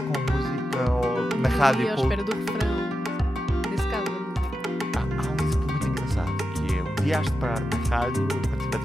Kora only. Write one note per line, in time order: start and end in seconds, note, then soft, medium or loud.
0.00 0.11 G4 medium
0.00 0.69 A#4 medium
0.00 0.15 C5 medium
0.16 1.34 C5 medium
0.45 1.96 F4 medium
0.58 1.03 G4 medium
1.03 2.44 G4 medium
1.32 1.51 A#4 medium
1.45 1.80 B4 medium
1.74 2.25 A#4 medium
2.19 2.48 B4 medium
2.49 3.71 B4 medium
2.78 4.29 F4 medium
2.91 3.36 G4 medium
3.36 4.77 G4 medium
3.65 3.84 A#4 medium
3.78 4.13 B4 medium
4.07 4.58 A#4 medium
4.52 4.81 B4 medium
4.82 6.04 B4 medium
5.11 6.62 F4 medium
5.24 5.69 G4 medium
5.69 7.10 G4 medium
5.98 6.40 A#4 medium
6.11 6.85 C5 medium
6.40 7.68 A#4 medium
6.85 7.14 C5 medium
7.15 8.33 C5 medium
7.44 8.84 F4 medium
7.57 8.02 G4 medium
8.02 8.84 G4 medium
8.31 8.73 A#4 medium
8.44 8.84 C5 medium
8.73 8.84 A#4 medium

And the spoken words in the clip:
com música, ou A na melodia, rádio. à com o- espera do refrão. Nesse caso, da música. Há, há um exemplo muito engraçado que é um dia has de parar na rádio, quando estiveres